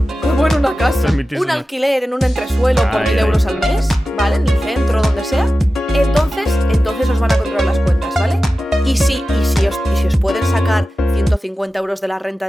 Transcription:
Already playing: C#3 F3 G#3 C#4
0.09 C#4 F4 C5, closed hi-hat, shaker
0.23 C#2 C#4 F4 A#4 C5, open hi-hat, shaker
0.38 muted clean electric guitar stroke, closed hi-hat, shaker
0.51 muted clean electric guitar stroke, kick, clap, closed hi-hat, shaker
0.66 C#4 F4 C5, closed hi-hat, shaker
0.79 C#2 C#4 F4 A#4 C5, open hi-hat, shaker
0.94 C#2, muted clean electric guitar stroke, closed hi-hat, shaker
1.08 kick, snare
2.21 muted clean electric guitar stroke, kick, closed hi-hat, crash, shaker
2.36 C#4 F4 G#4, closed hi-hat, shaker
2.49 C#2 C#4 F4 G#4, open hi-hat, shaker
2.64 muted clean electric guitar stroke, closed hi-hat, shaker
2.77 C#5, muted clean electric guitar stroke, kick, clap, closed hi-hat, shaker
2.92 C#4 F4 G#4 C#5, closed hi-hat, shaker
3.05 C#2 C#4 F4 G#4 C#5, open hi-hat, shaker
3.21 C#4 F4 G#4 C#5, muted clean electric guitar stroke, closed hi-hat, shaker
3.34 muted clean electric guitar stroke, kick, closed hi-hat, shaker
3.49 C#4 F4 G#4, closed hi-hat, shaker
3.62 G#1 F5, muted clean electric guitar stroke, open hi-hat, shaker
3.77 muted clean electric guitar stroke, closed hi-hat, shaker
3.90 muted clean electric guitar stroke, kick, clap, closed hi-hat, shaker
4.06 C#4 F4 G#4 A#4, muted clean electric guitar stroke, closed hi-hat, shaker
4.19 C#2 D#5, open hi-hat, shaker
4.34 muted clean electric guitar stroke, closed hi-hat, shaker
4.47 C#4 F4 G#4 A#4 C#5, muted clean electric guitar stroke, kick, closed hi-hat, shaker
4.62 C#4 F4 G#4, closed hi-hat, shaker
4.75 C#2 C#4 F4 G#4 C#5, open hi-hat, shaker
4.90 muted clean electric guitar stroke, closed hi-hat, shaker
5.03 C#4 F4 G#4 C#5, muted clean electric guitar stroke, kick, clap, closed hi-hat, shaker
5.18 C#4 F4 G#4, closed hi-hat, shaker
5.32 C#2 C#4 F4 G#4, open hi-hat, shaker
5.47 muted clean electric guitar stroke, closed hi-hat, shaker
5.60 muted clean electric guitar stroke, kick, closed hi-hat, shaker
5.75 C#4 F4 G#4 C#5, muted clean electric guitar stroke, closed hi-hat, shaker
5.89 G#1 C#4 F4 G#4, open hi-hat, shaker
6.04 C#4 F4 G#4, closed hi-hat, shaker
6.17 muted clean electric guitar stroke, kick, clap, closed hi-hat, shaker
6.32 C#4 F4 G#4, closed hi-hat, shaker
6.45 C#2 C#4 F4 A#4 C5, open hi-hat, shaker
6.60 muted clean electric guitar stroke, closed hi-hat, shaker
6.73 muted clean electric guitar stroke, kick, closed hi-hat, shaker
6.88 C#4 F4 C5, closed hi-hat, shaker
7.02 C#2 C#4 F4 C5, open hi-hat, shaker
7.17 muted clean electric guitar stroke, closed hi-hat, shaker
7.30 C#5, muted clean electric guitar stroke, kick, clap, closed hi-hat, shaker
7.45 C#4 F4 A#4 C5, closed hi-hat, shaker
7.58 C#2 C#4 F4 C5 C#5, open hi-hat, shaker
7.73 C#4 F4 A#4 C#5, muted clean electric guitar stroke, closed hi-hat, shaker
7.87 muted clean electric guitar stroke, kick, closed hi-hat, shaker
8.02 C#4 F4 C5, closed hi-hat, shaker
8.15 F2 F5, muted clean electric guitar stroke, open hi-hat, shaker
8.30 muted clean electric guitar stroke, closed hi-hat, shaker
8.43 muted clean electric guitar stroke, kick, clap, closed hi-hat, shaker
8.58 C#4 F4 A#4 D#5, muted clean electric guitar stroke, closed hi-hat, shaker
8.72 C#2 D#5, open hi-hat, shaker
8.87 muted clean electric guitar stroke, closed hi-hat, shaker
9.00 C#4 F4 A#4 C#5, muted clean electric guitar stroke, kick, closed hi-hat, shaker
9.15 C#4 F4 C5, closed hi-hat, shaker
9.28 C#2 C#4 F4 A#4 C5 D#5, open hi-hat, shaker
9.43 muted clean electric guitar stroke, closed hi-hat, shaker
9.56 C#4 F4 A#4 C#5, muted clean electric guitar stroke, kick, clap, closed hi-hat, shaker
9.71 C#4 F4 C5, closed hi-hat, shaker
9.85 C#2 C#4 F4 C5, open hi-hat, shaker
10.00 muted clean electric guitar stroke, closed hi-hat, shaker
10.13 muted clean electric guitar stroke, kick, closed hi-hat, shaker
10.28 C#4 F4 A#4 C#5, muted clean electric guitar stroke, closed hi-hat, shaker
10.41 F2 C#4 F4 C5, open hi-hat, shaker
10.56 C#4 F4 C5, closed hi-hat, shaker
10.98 C#2 C#4 F4 A#4 C5
11.27 muted clean electric guitar stroke, kick, closed hi-hat, shaker

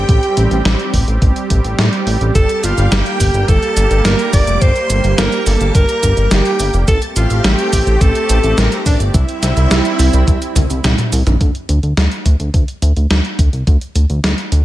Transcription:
Already playing: G3 C4 G4 G5
0.09 A1, kick, closed hi-hat
0.23 closed hi-hat
0.37 A1, closed hi-hat
0.51 A1, closed hi-hat
0.65 A1, snare, closed hi-hat
0.80 closed hi-hat
0.94 A1, kick, open hi-hat
1.08 A1, closed hi-hat
1.22 A1, kick, closed hi-hat
1.36 closed hi-hat
1.50 A1, kick, closed hi-hat
1.64 A1, closed hi-hat
1.78 A2, snare, closed hi-hat
1.93 closed hi-hat
2.07 A1, open hi-hat
2.21 A1, closed hi-hat
2.35 G1 A#3 A4 A5, kick, closed hi-hat, shaker
2.49 closed hi-hat, shaker
2.63 G1 F4 F5, closed hi-hat, shaker
2.78 G1, closed hi-hat, shaker
2.92 G1 G4 G5, snare, closed hi-hat, shaker
3.06 closed hi-hat, shaker
3.20 G1, kick, open hi-hat, shaker
3.34 G1, closed hi-hat, shaker
3.48 G1 A4 A5, kick, closed hi-hat, shaker
3.63 closed hi-hat, shaker
3.77 G1, closed hi-hat, shaker
3.91 G1, closed hi-hat, shaker
4.05 G1 A#4 A#5, snare, closed hi-hat, shaker
4.19 closed hi-hat, shaker
4.33 G1 D5 D6, kick, open hi-hat, shaker
4.47 F1, closed hi-hat, shaker
4.61 G1 C5 C6, kick, closed hi-hat, shaker
4.76 closed hi-hat, shaker
4.90 G1, closed hi-hat, shaker
5.04 G1, closed hi-hat, shaker
5.18 G1 A#4 A#5, snare, closed hi-hat, shaker
5.32 closed hi-hat, shaker
5.46 G1 A4 A5, open hi-hat, shaker
5.61 G1, closed hi-hat, shaker
5.75 G1 A#4 A#5, kick, closed hi-hat, shaker
5.89 closed hi-hat, shaker
6.03 G1, kick, closed hi-hat, shaker
6.17 G1, closed hi-hat, shaker
6.31 G1 G4 G5, snare, closed hi-hat, shaker
6.45 closed hi-hat, shaker
6.60 G1, open hi-hat, shaker
6.74 F1, closed hi-hat, shaker
6.88 A1 A3 C4 G4 A4 A5, kick, closed hi-hat, shaker
7.02 closed hi-hat, shaker
7.16 A1 F4 F5, closed hi-hat, shaker
7.30 A1, closed hi-hat, shaker
7.44 A1 G4 G5, snare, closed hi-hat, shaker
7.59 closed hi-hat, shaker
7.73 A1, kick, open hi-hat, shaker
7.87 A1, closed hi-hat, shaker
8.01 A1 A4 A5, kick, closed hi-hat, shaker
8.15 closed hi-hat, shaker
8.29 A1, closed hi-hat, shaker
8.44 A1, closed hi-hat, shaker
8.58 A1 A#4 A#5, snare, closed hi-hat, shaker
8.72 closed hi-hat, shaker
8.86 A1 D4 D5, kick, open hi-hat, shaker
9.00 G1, closed hi-hat, shaker
9.14 C2 G3 C4 E4 E5, kick, closed hi-hat, shaker
9.29 closed hi-hat, shaker
9.43 C2, snare, closed hi-hat, shaker
9.57 C2, closed hi-hat, shaker
9.71 C2, snare, closed hi-hat, shaker
9.85 closed hi-hat, shaker
9.99 C2, open hi-hat, shaker
10.13 C2, closed hi-hat, shaker
10.27 C2, kick, closed hi-hat, shaker
10.42 closed hi-hat, shaker
10.56 C2, kick, closed hi-hat, high tom, shaker
10.70 C2, closed hi-hat, shaker
10.84 C2, snare, closed hi-hat, mid tom, shaker
10.98 closed hi-hat, mid tom, shaker
11.12 C2, open hi-hat, shaker
11.27 A#1, closed hi-hat, mid tom, shaker
11.41 D2, kick, closed hi-hat
11.55 closed hi-hat
11.69 D2, closed hi-hat
11.83 D2, closed hi-hat
11.97 D2, snare, closed hi-hat
12.12 closed hi-hat
12.26 D2, kick, closed hi-hat
12.40 D2, closed hi-hat
12.54 D2, kick, closed hi-hat
12.68 closed hi-hat
12.82 D2, closed hi-hat
12.96 D2, closed hi-hat
13.11 D2, snare, closed hi-hat
13.25 closed hi-hat
13.39 D2, kick, closed hi-hat
13.53 C2, closed hi-hat
13.67 D2, kick, closed hi-hat
13.81 closed hi-hat
13.95 D2, closed hi-hat
14.10 D2, closed hi-hat
14.24 D2, snare, closed hi-hat
14.38 closed hi-hat
14.52 D2, closed hi-hat

